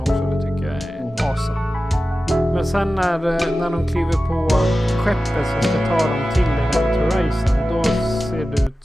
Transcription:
0.06 fingered electric bass F#1, fm electric piano F#3 C#4 G#4 A4 E5, kick, closed hi-hat
0.81 muted fingered electric bass stroke, closed hi-hat
1.18 fingered electric bass A1, fm electric piano F#6, cross-stick, closed hi-hat
1.37 fm electric piano C#6 E6
1.56 fm electric piano A5 C#6
1.74 fm electric piano G#5 B5
1.91 fingered electric bass F1, fm electric piano F#5 A5, kick, closed hi-hat
2.11 fm electric piano F#5
2.27 fingered electric bass E1, fm electric piano E3 D4 F#4 G#4 E5, closed hi-hat
3.03 muted fingered electric bass stroke, closed hi-hat
3.38 fm electric piano E3 D4 F#4 G4 E5, muted fingered electric bass stroke, cross-stick, closed hi-hat
3.47 fm electric piano G#4
3.78 fingered electric bass E1
3.96 fm electric piano G#5 B5
4.12 fm electric piano C#6, kick, closed hi-hat
4.32 fm electric piano G#5 B5
4.49 fingered electric bass A1, fm electric piano A2 A3 F#4 B4, horn section C#3 B3 E4, kick, closed hi-hat, crash
4.53 fm electric piano C#5
4.88 closed hi-hat
5.25 closed hi-hat
5.62 fm electric piano A2 A3 F#4 B4 C#5, snare, closed hi-hat
5.99 closed hi-hat
6.35 fingered electric bass A#1, kick, closed hi-hat
6.72 fingered electric bass A1, fm electric piano A2 A3 F#4 B4 E5, closed hi-hat
7.11 closed hi-hat
7.47 kick, closed hi-hat
7.83 fm electric piano A2 A3 F#4 B4 E5, snare, closed hi-hat
8.21 closed hi-hat
8.57 kick, closed hi-hat

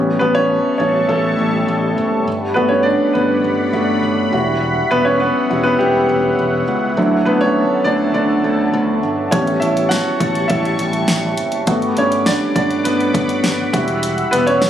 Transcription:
Already playing: picked electric bass A1, grand piano G3 B3 C#4, analog synth pad G3 E5 A5 C#6
0.19 picked electric bass A1, grand piano B3 B4
0.35 grand piano C#4 C#5
0.78 picked electric bass A1, grand piano C#4 C#5
1.09 picked electric bass A1, grand piano A3 A4
1.39 picked electric bass A1
1.68 picked electric bass A1
1.98 picked electric bass F#1
2.26 picked electric bass G1, analog synth pad D5 F#5 B5
2.54 picked electric bass G1, grand piano A3 B3 F#4 B4
2.69 grand piano C#4 C#5
2.83 grand piano D4 D5
3.13 picked electric bass G1, grand piano B3 B4
3.44 picked electric bass G1
3.73 picked electric bass G1, grand piano A3 B3 F#4
4.03 picked electric bass G1
4.32 picked electric bass E1, grand piano G3 E4 F#4, analog synth pad E5 F#5
4.91 picked electric bass E1, grand piano B3 B4
5.05 grand piano C#4 C#5
5.20 grand piano B3 B4
5.50 picked electric bass E1, grand piano G3 E4 F#4
5.63 grand piano B3 B4
5.79 picked electric bass E1, grand piano G3 G4
6.09 picked electric bass E1
6.39 picked electric bass E1
6.68 picked electric bass C#2
6.97 picked electric bass D2, grand piano F#3 D4 E4, analog synth pad A4 A5
7.25 picked electric bass D2, grand piano B3 B4
7.41 grand piano C#4 C#5
7.84 picked electric bass D2, grand piano D4 D5
8.14 picked electric bass D2, grand piano D4 D5
8.44 picked electric bass D2
8.74 picked electric bass D2
9.03 picked electric bass G1
9.31 picked electric bass A1, grand piano G3 B3 C#4 C#5, analog synth pad G3 A5 C#6, kick, closed hi-hat
9.47 closed hi-hat
9.60 picked electric bass A1, grand piano E4 E5, closed hi-hat
9.77 closed hi-hat
9.89 grand piano F#4 F#5, snare, closed hi-hat
10.20 picked electric bass A1, kick, closed hi-hat
10.35 closed hi-hat
10.48 picked electric bass A1, grand piano E4 E5, kick, closed hi-hat
10.65 closed hi-hat
10.79 picked electric bass A1, closed hi-hat
10.93 closed hi-hat
11.08 picked electric bass A1, snare, closed hi-hat
11.37 picked electric bass F#1, closed hi-hat
11.52 closed hi-hat
11.67 picked electric bass G1, grand piano A3 B3 F#4, analog synth pad F#5 B5 D6, kick, closed hi-hat
11.82 closed hi-hat
11.97 picked electric bass G1, grand piano C#4 C#5, closed hi-hat
12.12 closed hi-hat
12.26 grand piano D4 D5, snare, closed hi-hat
12.55 picked electric bass G1, grand piano D4 D5, kick, closed hi-hat
12.71 closed hi-hat
12.84 picked electric bass G1, grand piano B3 B4, closed hi-hat
13.00 closed hi-hat
13.14 picked electric bass G1, kick, closed hi-hat
13.29 closed hi-hat
13.44 picked electric bass G1, snare, closed hi-hat
13.72 picked electric bass E1, grand piano G3 E4 F#4, analog synth pad E6, kick, closed hi-hat
13.88 closed hi-hat
14.03 closed hi-hat
14.18 closed hi-hat
14.31 picked electric bass E1, grand piano B3 B4, closed hi-hat
14.47 grand piano C#4 C#5, closed hi-hat
14.62 snare, closed hi-hat

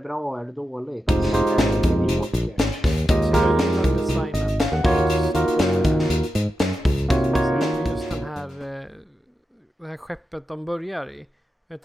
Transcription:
1.08 fingered electric bass F1, tine electric piano G#3 D#4 F4 G4 C5, kick, closed hi-hat
1.22 snare, closed hi-hat
1.33 fingered electric bass F1, tine electric piano G#3 D#4 F4 G4 C5, closed hi-hat
1.46 muted fingered electric bass stroke, closed hi-hat
1.58 fingered electric bass G#1, snare, closed hi-hat
1.72 closed hi-hat
1.83 fingered electric bass F2, kick, closed hi-hat
2.08 fingered electric bass F1, closed hi-hat
2.22 closed hi-hat
2.33 fingered electric bass A#1, closed hi-hat
2.46 muted fingered electric bass stroke
2.58 fingered electric bass G#1, snare, closed hi-hat
2.72 closed hi-hat
2.84 fingered electric bass D#2, kick, snare, open hi-hat
2.98 closed hi-hat
3.09 fingered electric bass D#2, tine electric piano G#3 D#4 F4 G4 D#5, kick, closed hi-hat
3.22 closed hi-hat
3.33 tine electric piano G#3 D#4 F4 G4 A#4, kick, snare, closed hi-hat
3.59 fingered electric bass F2, snare, closed hi-hat
3.73 snare, closed hi-hat
3.84 fingered electric bass C2, kick, closed hi-hat
3.98 closed hi-hat
4.09 fingered electric bass C2, closed hi-hat
4.34 fingered electric bass G#1, tine electric piano D#5, closed hi-hat
4.48 closed hi-hat
4.60 tine electric piano F5, snare, closed hi-hat
4.72 fingered electric bass D#2, tine electric piano F#5
4.84 fingered electric bass D#2, tine electric piano A#3 D#4 F4 F#4 C#5, kick, open hi-hat
4.98 closed hi-hat
5.10 closed hi-hat
5.23 closed hi-hat
5.34 fingered electric bass D#2, tine electric piano A#3 D#4 F4 F#4 A#4, closed hi-hat
5.48 muted fingered electric bass stroke, closed hi-hat
5.59 fingered electric bass F#2, snare, closed hi-hat
5.73 closed hi-hat
5.84 fingered electric bass D#3, kick, closed hi-hat
5.99 snare
6.10 fingered electric bass D#2, closed hi-hat
6.23 closed hi-hat
6.35 fingered electric bass G#2, closed hi-hat
6.49 muted fingered electric bass stroke
6.60 fingered electric bass F#2, snare, closed hi-hat
6.73 closed hi-hat
6.85 fingered electric bass C#2, kick, open hi-hat
6.99 closed hi-hat
7.08 fingered electric bass C3, tine electric piano A#3 D#4 F4 F#4 C#5, kick, closed hi-hat
7.24 closed hi-hat
7.33 tine electric piano A#3 D#4 F4 F#4 C#5, kick, closed hi-hat
7.60 fingered electric bass D#3, snare, closed hi-hat
7.74 closed hi-hat
7.85 fingered electric bass A#1, kick, closed hi-hat
7.99 snare, closed hi-hat
8.11 fingered electric bass A#1, closed hi-hat
8.36 fingered electric bass F#2, closed hi-hat
8.49 snare, closed hi-hat
8.61 fingered electric bass C#2, snare, closed hi-hat
8.86 fingered electric bass D#2, kick, open hi-hat
8.99 closed hi-hat

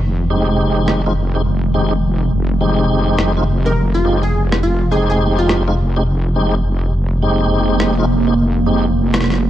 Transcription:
Already playing: wobble bass F1, ambient pad D#3 G#3
0.30 tonewheel organ G#3 C4 D#4 G4
0.88 cross-stick
1.06 tonewheel organ G#3 C4 D#4 F4
1.35 tonewheel organ G#3 C4 D#4 G4
1.74 tonewheel organ G#3 C4 D#4 G4
2.32 wobble bass F1, ambient pad G4
2.61 tonewheel organ G#3 C4 D#4 G4
3.19 cross-stick
3.37 tonewheel organ G#3 C4 D#4 F4
3.66 tonewheel organ G#3 C4 D#4 G4, digital synth lead A#4
3.94 digital synth lead F4
4.05 tonewheel organ G#3 C4 D#4 G4
4.23 digital synth lead G#4
4.52 cross-stick
4.63 digital synth lead F4
4.91 tonewheel organ G#3 C4 D#4 G4, digital synth lead G#4
5.10 digital synth lead G#4
5.38 digital synth lead F4
5.49 cross-stick
5.68 tonewheel organ G#3 C4 D#4 F4
5.96 tonewheel organ G#3 C4 D#4 G4
6.36 tonewheel organ G#3 C4 D#4 G4
6.94 ambient pad A#3
7.22 tonewheel organ G#3 C4 D#4 G4
7.80 cross-stick
7.98 tonewheel organ G#3 C4 D#4 F4
8.27 tonewheel organ G#3 C4 D#4 G4
8.66 tonewheel organ G#3 C4 D#4 G4
9.14 cross-stick
9.21 cross-stick
9.24 cross-stick
9.30 cross-stick
9.34 cross-stick

